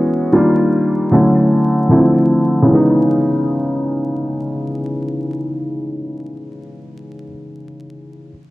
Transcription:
Already playing: E3 G#3 B3 C#4 F#4
0.32 D#3 G3 A#3 D4 F4
1.11 D3 F#3 A3 C#4 E4
1.89 D3 E3 A3 C4 E4
1.96 F3
2.62 C#3 E3
2.68 G#3 B3
2.75 D#4

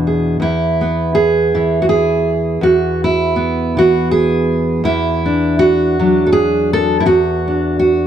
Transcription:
Already playing: E2 B2 E3 D4
0.07 G#4
0.40 E2 E4
0.81 B3
1.15 G#4
1.55 E3 E4
1.82 F#4
1.89 G#4
2.61 E2 F#4
3.04 E4
3.36 B3
3.77 E3 F#4
4.11 G#4
4.84 E2 E4
5.26 D4
5.59 F#4
5.99 F#3 D4
6.27 A4
6.33 G#4
6.73 A4
7.00 E4
7.06 E2 F#4
7.48 D4
7.79 F#4

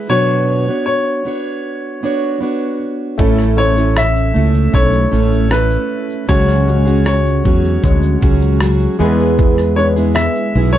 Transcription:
Already playing: B3 E4 G#4 B4
0.09 B2 F#3 B3 D4 F#4 C#5
0.67 B3 D4 F#4 C#5
0.86 C#5
1.25 B3 D4 F#4 C#5
2.03 B3 D4 F#4 C#5
2.41 B3 D4 F#4 C#5
3.18 A1 A2 A3 C#4 E4 A4 C#5, kick, shaker
3.38 cross-stick, shaker
3.57 A3 C#4 E4 C5 C#5, shaker
3.65 C#5
3.76 C#4 E4 A4, shaker
3.97 E5, cross-stick, shaker
4.16 shaker
4.34 C#2 A3 C#4 E4 A4
4.54 shaker
4.73 B1 A3 C#4 E4 A4 C#5, kick, shaker
4.93 shaker
5.11 A1 A3 C#4 E4 A4, shaker
5.32 shaker
5.49 A3 C#4 E4 A4 B4, cross-stick, shaker
5.71 shaker
6.10 shaker
6.28 C#2 C#3 F#3 G#3 C#4 F#4 G#4 C#5, kick, shaker
6.48 cross-stick, shaker
6.67 G#3 C#4 F#4 C#5, shaker
6.85 C#4 F#4 G#4, shaker
7.06 C#5, cross-stick, shaker
7.26 shaker
7.45 E2 F#3 C#4 F#4 G#4, kick
7.64 shaker
7.83 D2 G#3 C#4 F#4 C#5, kick, shaker
8.02 shaker
8.21 C#2 F#3 C#4 F#4 G#4, kick, shaker
8.42 shaker
8.61 F#3 C#4 F#4 G#4, cross-stick, shaker
8.80 shaker
8.99 E2 E3 G#3 B3 E4 G#4 B4
9.19 shaker
9.39 kick, shaker
9.58 cross-stick, shaker
9.76 G#3 B3 D4 E4 C#5, shaker
9.96 G#3 B3 E4 G#4, shaker
10.15 E5, cross-stick, shaker
10.35 shaker
10.55 B1 G#3 B3 E4 G#4
10.73 C#5, shaker

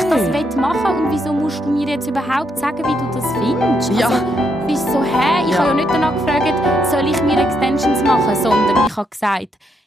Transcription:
Already playing: C2 A3 G4 E5 F#5
0.00 E4
0.15 D2 D5
0.31 E4
0.44 B3
0.58 E4 B4
0.74 B3 A4
0.89 E4 F#4
1.04 G2 G4
1.21 D4
1.37 B3
1.53 D4
1.67 B3
1.83 D4
1.97 B3
2.12 D4
2.27 B3
2.42 D4
2.57 B3
2.71 D4
2.84 E1 E2 C5 G5 C6
2.98 B2
3.09 G3
3.23 E4 B5
3.35 B3 A4 A5
3.48 G3
3.61 B2 G4 E5 G5
3.74 G3
3.87 E4
4.00 G3
4.11 B2 F#4 F#5
4.26 G3
4.32 G2
4.37 G1 G4 E5 G5
4.51 E3
4.63 G3
4.75 E4
4.87 B3 A4 A5
5.01 G3
5.13 E3 B4 G5 B5
5.26 G3
5.40 E4
5.53 G3
5.65 E3 D5 D6
5.78 G3
5.89 B1 B4 F#5 B5
6.03 F#2
6.15 F#3
6.28 D4 A5
6.41 B3 G4 G5
6.53 F#3
6.64 F#2 F#4 D5 F#5
6.77 F#3
6.90 D4
7.02 F#3
7.13 F#2 E4 E5
7.25 F#3
7.29 D2 G5
7.36 F#4 D5 F#5
7.49 D3
7.61 F#3
7.73 D4
7.83 B3 G4 G5
7.96 F#3
8.05 D3 A4 A5
8.18 F#3
8.29 D4
8.40 F#3
8.51 D3 B4 B5
8.65 F#3
8.75 D2 C5 G#5 C6

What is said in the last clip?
ich das will machen und wieso musst du mir jetzt überhaupt sagen, wie du das findest? Ja. Also, es ist so, hä? Ich Ja. habe ja nicht danach gefragt, soll ich mir Extensions machen, sondern ich habe gesagt,